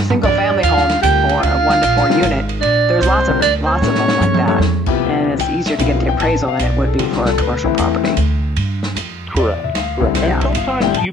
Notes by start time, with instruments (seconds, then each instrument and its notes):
Already playing: upright bass G2, grand piano F3 A#3 D#4 G#4 C5
0.10 floor tom
0.22 upright bass F2, alto saxophone D4, soprano saxophone D5, kick, crash
0.62 upright bass D#2, alto saxophone F4, soprano saxophone F5, hi-hat pedal, ride
0.77 snare
0.89 snare, ride
1.01 upright bass D2, grand piano D3 G3 C4 F4 A#4, alto saxophone G4, soprano saxophone G5, hi-hat pedal, ride
1.29 ride
1.40 upright bass D2, alto saxophone F4, soprano saxophone F5, ride
1.69 snare
1.83 upright bass A#1, hi-hat pedal, ride
1.97 snare
2.09 grand piano D3 G3 C4 F4 A#4, snare
2.21 upright bass G#1, hi-hat pedal, ride
2.49 ride
2.60 upright bass A#1, alto saxophone D4, soprano saxophone D5, ride
3.00 upright bass C2, alto saxophone C4, soprano saxophone C5, hi-hat pedal, ride
3.28 grand piano D3 G3 C4 F4 A#4, kick
3.39 upright bass D2, alto saxophone D4, soprano saxophone D5, hi-hat pedal, ride
3.67 alto saxophone C#4, soprano saxophone C#5
3.81 upright bass A2, grand piano G3 A#3 C#4 E4 A4, snare
3.95 snare
4.08 snare
4.20 upright bass G2, hi-hat pedal, mid tom
4.34 mid tom
4.47 grand piano G3 A#3 C#4 E4 A4, mid tom
4.59 upright bass E2, snare
4.86 grand piano C3 F3 B3 E4 G4, kick, crash
4.99 upright bass D2
5.39 upright bass C2, grand piano G5, hi-hat pedal, ride
5.65 grand piano E5, muted upright bass stroke, snare, ride
5.79 upright bass B1, grand piano F3 B3 C4 E4 F5, hi-hat pedal, ride
6.09 grand piano G5
6.20 upright bass A1, grand piano A5, ride
6.46 grand piano F5, muted upright bass stroke
6.59 upright bass B1, grand piano D5, hi-hat pedal, ride
6.84 grand piano G#4 A4
6.98 upright bass C2, grand piano D3 G3 C4 F4, ride
7.03 grand piano G4
7.12 snare
7.26 grand piano A4, snare
7.38 upright bass D2, grand piano B4, ride
7.64 grand piano E3 A3 C4 E4, kick
7.78 upright bass E2, hi-hat pedal, ride
8.04 grand piano E3 A3 C4 E4, snare
8.17 upright bass D2, hi-hat pedal, ride
8.56 upright bass G2, ride
8.83 snare
8.95 upright bass F2, hi-hat pedal, ride
9.34 upright bass E2, ride
9.39 grand piano D5
9.64 grand piano E5
9.74 upright bass D2, grand piano F5, snare, ride
10.00 grand piano D3 G3 C4 E4 A4, kick
10.14 upright bass C2, grand piano C5, snare, hi-hat pedal, ride
10.41 grand piano E5, kick, ride
10.53 upright bass G1, hi-hat pedal, ride
10.57 grand piano F5
10.80 grand piano D3 G3 C4 E4 G5, snare
10.93 upright bass A1, ride
10.97 grand piano A5